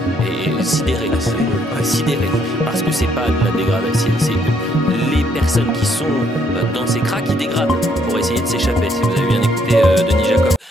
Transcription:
Already playing: string machine A#3 C#4 D#4 F#4 A#4, synth texture C#5 D#5
0.06 synth arpeggio sound F#2
0.19 synth arpeggio sound A#2
0.46 synth arpeggio sound D#3
0.59 synth arpeggio sound F#3
0.73 synth arpeggio sound D#3
0.86 synth arpeggio sound D#2
1.13 synth arpeggio sound D#2
1.26 synth arpeggio sound A#2
1.40 synth arpeggio sound A#3
1.53 synth arpeggio sound G#2
1.80 synth arpeggio sound A#2
1.94 synth arpeggio sound A#2
2.07 synth arpeggio sound D#3
2.20 synth arpeggio sound F#2
2.34 synth arpeggio sound A#2
2.60 synth arpeggio sound D#3
2.74 synth arpeggio sound F#3
2.87 synth arpeggio sound D#3
3.01 synth arpeggio sound D#2
3.28 synth arpeggio sound D#2
3.41 synth arpeggio sound A#2
3.55 synth arpeggio sound A#3
3.68 synth arpeggio sound G#2
3.95 synth arpeggio sound A#2
4.08 synth arpeggio sound A#2
4.22 synth arpeggio sound D#3
4.35 synth arpeggio sound F#2
4.48 synth arpeggio sound A#2
4.75 synth arpeggio sound D#3
4.88 synth arpeggio sound F#3
5.01 synth arpeggio sound D#3
5.15 synth arpeggio sound D#2
5.41 synth arpeggio sound D#2
5.55 synth arpeggio sound A#2
5.69 synth arpeggio sound A#3
5.82 synth arpeggio sound G#2
6.09 synth arpeggio sound A#2
6.22 synth arpeggio sound A#2
6.35 synth arpeggio sound D#3
6.49 synth arpeggio sound F#2
6.62 synth arpeggio sound A#2
6.89 synth arpeggio sound A#2
7.02 synth arpeggio sound A#2
7.16 synth arpeggio sound C#3
7.29 synth arpeggio sound G#2
7.56 synth arpeggio sound A#2, string machine A#3 C#4 F4 A#4, synth texture A#4 C6, analog synth lead C#5, shaker
7.69 synth arpeggio sound F2, low woodblock, shaker
7.83 synth arpeggio sound F3, shaker
7.96 synth arpeggio sound D#2, analog synth lead C5, shaker
8.10 analog synth lead A#4, shaker
8.23 synth arpeggio sound F2, shaker
8.36 synth arpeggio sound F2, analog synth lead D#5, shaker
8.50 synth arpeggio sound A#2, shaker
8.63 synth arpeggio sound C#2, shaker
8.76 synth arpeggio sound F2, shaker
8.90 shaker
9.03 synth arpeggio sound A#2, low woodblock, shaker
9.16 synth arpeggio sound C#3, shaker
9.30 synth arpeggio sound A#2, shaker
9.43 synth arpeggio sound A#2, shaker
9.57 shaker
9.70 synth arpeggio sound A#2, analog synth lead C#5, shaker
9.83 synth arpeggio sound F2, low woodblock, shaker
9.97 synth arpeggio sound F3, shaker
10.10 synth arpeggio sound D#2, analog synth lead C5, shaker
10.23 analog synth lead C5, shaker
10.37 synth arpeggio sound F2, shaker
10.50 synth arpeggio sound F2, analog synth lead C#5, shaker

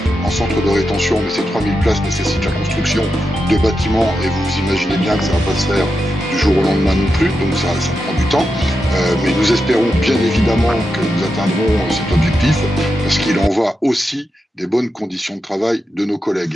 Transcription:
Already playing: overdriven electric guitar A3 C4 F4
0.06 fingered electric bass F2, overdriven electric guitar F3, clean electric guitar A4, kick, closed hi-hat
0.27 fingered electric bass F1, overdriven electric guitar F4, kick, closed hi-hat
0.38 fingered electric bass F1, kick
0.50 overdriven electric guitar A3, clean electric guitar A4, snare, closed hi-hat
0.73 overdriven electric guitar F4, closed hi-hat
0.94 overdriven electric guitar C4, clean electric guitar A4, closed hi-hat
1.16 overdriven electric guitar A3, closed hi-hat
1.38 overdriven electric guitar F3, snare, closed hi-hat
1.60 fingered electric bass G1, overdriven electric guitar G2, closed hi-hat
1.81 overdriven electric guitar G2, kick, closed hi-hat
2.04 overdriven electric guitar F4, closed hi-hat
2.15 closed hi-hat
2.25 overdriven electric guitar F3, clean electric guitar B4, snare, closed hi-hat
2.37 fingered electric bass G2, kick
2.48 fingered electric bass G1, overdriven electric guitar F4, kick, closed hi-hat
2.69 overdriven electric guitar B3, clean electric guitar E5, closed hi-hat
2.90 overdriven electric guitar F3, clean electric guitar D5, closed hi-hat
3.03 closed hi-hat
3.13 overdriven electric guitar D3, snare, closed hi-hat
3.34 fingered electric bass F1, overdriven electric guitar F3, clean electric guitar G5, closed hi-hat
3.47 closed hi-hat
3.58 overdriven electric guitar F3, kick, closed hi-hat
3.79 fingered electric bass F1, overdriven electric guitar A4, kick, closed hi-hat
3.90 fingered electric bass F1, kick
4.01 overdriven electric guitar C4, snare, closed hi-hat
4.23 overdriven electric guitar A4, closed hi-hat
4.45 overdriven electric guitar F4, closed hi-hat
4.57 snare
4.67 overdriven electric guitar C4, closed hi-hat
4.89 fingered electric bass A1, overdriven electric guitar G3, clean electric guitar F5, snare
5.00 snare
5.11 fingered electric bass G1, overdriven electric guitar C4, clean electric guitar D5, snare
5.22 snare
5.33 fingered electric bass G1, overdriven electric guitar G2 D3 F3 B3 F4, kick, crash, tambourine
5.55 clean electric guitar B4, open hi-hat, tambourine
5.76 overdriven electric guitar D3 F3 B3 F4, clean electric guitar B4, snare, open hi-hat, tambourine
5.98 clean electric guitar B4, open hi-hat, tambourine
6.20 overdriven electric guitar D3 F3 B3 F4, open hi-hat, tambourine
6.42 fingered electric bass D2, overdriven electric guitar F3 B3 F4, clean electric guitar A4, kick, open hi-hat
6.64 overdriven electric guitar G2 D3 F3 B3 F4, snare, open hi-hat, tambourine
6.86 fingered electric bass G1, overdriven electric guitar F3 B3 F4, clean electric guitar G4, kick, open hi-hat, tambourine
7.07 fingered electric bass F1, overdriven electric guitar G2 D3 F3 B3, kick, open hi-hat, tambourine
7.11 overdriven electric guitar F4
7.30 open hi-hat, tambourine
7.52 overdriven electric guitar D3 F3 B3 F4, snare, open hi-hat, tambourine
7.74 open hi-hat, tambourine
7.96 overdriven electric guitar D3 F3 B3 F4, open hi-hat, tambourine
8.17 fingered electric bass B1, overdriven electric guitar F3 B3 F4, kick, open hi-hat, tambourine
8.39 overdriven electric guitar G2 D3 F3 B3 F4, clean electric guitar E5, snare, open hi-hat, tambourine
8.61 fingered electric bass C2, overdriven electric guitar C3 G3 C4 D#4, clean electric guitar D5, kick, snare, open hi-hat, tambourine
8.82 fingered electric bass C2, overdriven electric guitar C3 G3 C4 D#4, kick, open hi-hat, tambourine
9.05 clean electric guitar B4, open hi-hat, tambourine
9.26 overdriven electric guitar C3 G3 C4 D#4, clean electric guitar B4, snare, open hi-hat, tambourine
9.48 clean electric guitar B4, open hi-hat, tambourine
9.70 overdriven electric guitar C3 G3 C4 D#4, open hi-hat, tambourine
9.92 fingered electric bass G2, overdriven electric guitar G3 C4 D#4, clean electric guitar A4, kick, open hi-hat, tambourine
10.15 overdriven electric guitar C3 G3 C4 D#4, snare, open hi-hat, tambourine
10.36 fingered electric bass C2, overdriven electric guitar G3 C4 D#4, clean electric guitar G4, kick, open hi-hat, tambourine
10.58 fingered electric bass A1, overdriven electric guitar C3 G3 C4 D#4, kick, open hi-hat, tambourine
10.80 open hi-hat, tambourine
11.02 overdriven electric guitar C3 G3 C4 D#4, snare, open hi-hat, tambourine
11.24 open hi-hat, tambourine
11.46 overdriven electric guitar C3 G3 C4 D#4, open hi-hat, tambourine
11.68 fingered electric bass B1, overdriven electric guitar G3 C4 D#4, kick, open hi-hat, tambourine
11.90 fingered electric bass A1, overdriven electric guitar C3 G3 C4 D#4, clean electric guitar G5, snare, open hi-hat, tambourine
12.11 fingered electric bass G1, overdriven electric guitar G3 C4 D#4, clean electric guitar D5, kick, open hi-hat, tambourine
12.33 fingered electric bass G1, overdriven electric guitar G2 D3 F3 B3 D4, kick, tambourine, crash
12.54 clean electric guitar B4, open hi-hat, tambourine
12.76 overdriven electric guitar D3 F3 B3, clean electric guitar B4, snare, open hi-hat, tambourine
12.80 overdriven electric guitar D4
12.99 clean electric guitar B4, open hi-hat, tambourine
13.21 overdriven electric guitar D3 F3 B3 D4, open hi-hat, tambourine
13.42 fingered electric bass D2, overdriven electric guitar F3 B3 D4, clean electric guitar A4, kick, open hi-hat, tambourine

